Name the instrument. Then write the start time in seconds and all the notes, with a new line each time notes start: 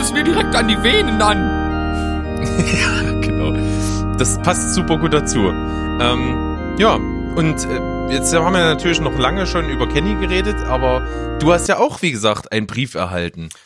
pipe organ
0.11 D#1 D#2 G3 A#3 D#4 G5
1.70 F5
2.23 G1 G2 G3 A#3 D#4 D#5
4.39 D#1 D#2 G3 A#3 D#4 G4
5.47 A#4
6.56 G#1 G#2 F3 C4 F4 C5
7.68 C5
8.80 A#1 A#2 A#3 D#4 G4 A#4
11.09 A#1 A#2 A#3 D4 F4